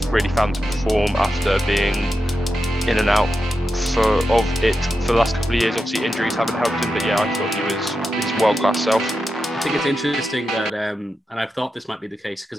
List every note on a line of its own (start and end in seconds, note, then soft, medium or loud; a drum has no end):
0.02 5.59 F1 medium
0.02 5.56 C4 medium
0.02 5.57 F4 medium
0.02 5.56 A4 medium
0.02 closed hi-hat medium
0.20 closed hi-hat medium
0.37 closed hi-hat medium
0.55 closed hi-hat medium
0.63 0.68 F4 medium
0.63 0.68 A4 medium
0.63 0.68 C5 medium
0.72 closed hi-hat medium
0.90 closed hi-hat medium
1.07 closed hi-hat medium
1.15 2.01 F4 medium
1.15 2.01 A4 medium
1.15 2.01 C5 loud
1.24 closed hi-hat medium
1.42 closed hi-hat medium
1.59 closed hi-hat medium
1.77 closed hi-hat medium
1.94 closed hi-hat medium
2.03 2.07 F4 medium
2.03 2.07 A4 medium
2.03 2.07 C5 medium
2.12 closed hi-hat medium
2.29 closed hi-hat medium
2.47 closed hi-hat medium
2.55 3.40 F4 medium
2.55 3.40 A4 medium
2.55 3.40 C5 loud
2.64 closed hi-hat medium
2.81 closed hi-hat medium
2.99 closed hi-hat medium
3.16 closed hi-hat medium
3.34 closed hi-hat medium
3.42 3.47 F4 medium
3.42 3.47 A4 medium
3.42 3.47 C5 medium
3.51 closed hi-hat medium
3.69 closed hi-hat loud
3.86 closed hi-hat medium
3.95 4.80 F4 medium
3.95 4.80 A4 medium
3.95 4.80 C5 loud
4.04 closed hi-hat medium
4.21 closed hi-hat medium
4.38 closed hi-hat medium
4.56 closed hi-hat medium
4.73 closed hi-hat medium
4.82 4.86 F4 medium
4.82 4.86 A4 medium
4.82 4.86 C5 medium
4.91 closed hi-hat medium
4.91 swell medium
5.08 closed hi-hat loud
5.17 5.21 F4 medium
5.17 5.21 A4 medium
5.17 5.21 C5 medium
5.26 closed hi-hat medium
5.43 closed hi-hat loud
5.60 5.76 E1 loud
5.60 9.75 B3 medium
5.60 9.75 E4 medium
5.60 9.75 G4 medium
5.60 closed hi-hat medium
5.78 closed hi-hat medium
5.95 6.46 E1 loud
5.95 closed hi-hat medium
6.13 closed hi-hat medium
6.21 6.26 E4 medium
6.21 6.26 G4 medium
6.21 6.26 B4 medium
6.30 closed hi-hat medium
6.48 6.64 E1 medium
6.48 closed hi-hat loud
6.65 7.16 E2 loud
6.65 closed hi-hat medium
6.74 7.59 E4 medium
6.74 7.59 G4 medium
6.74 7.59 B4 loud
6.83 closed hi-hat loud
7.00 closed hi-hat medium
7.17 8.03 G1 loud
7.17 closed hi-hat medium
7.35 closed hi-hat medium
7.52 closed hi-hat medium
7.61 7.66 E4 medium
7.61 7.65 G4 medium
7.61 7.65 B4 medium
7.70 closed hi-hat medium
7.87 closed hi-hat medium
8.05 closed hi-hat medium
8.13 8.40 E4 loud
8.13 8.40 G4 medium
8.13 8.40 B4 loud
8.22 8.38 F1 loud
8.22 closed hi-hat medium
8.39 8.56 E1 medium
8.39 closed hi-hat medium
8.57 closed hi-hat medium
8.74 9.25 E1 loud
8.74 closed hi-hat medium
8.92 open hi-hat medium
9.00 9.05 E4 medium
9.00 9.05 G4 medium
9.00 9.05 B4 medium
9.09 closed hi-hat medium
9.27 9.43 E1 loud
9.27 closed hi-hat medium
9.44 9.79 E2 loud
9.44 closed hi-hat medium
9.62 open hi-hat medium
9.70 9.75 E4 medium
9.70 9.75 G4 medium
9.70 9.75 B4 medium
9.79 9.84 E4 medium
9.79 9.84 G4 medium
9.79 9.84 B4 medium
10.14 10.18 E4 medium
10.14 10.18 G4 medium
10.14 10.18 B4 medium
10.49 10.53 E4 medium
10.49 10.53 G4 medium
10.49 10.53 B4 medium
10.66 10.70 E4 medium
10.66 10.70 B4 medium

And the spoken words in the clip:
Really found to perform after being in and out for of it for the last couple of years. Obviously, injuries haven't helped him, but yeah, I thought he was his world class self. I think it's interesting that, um, and I've thought this might be the case because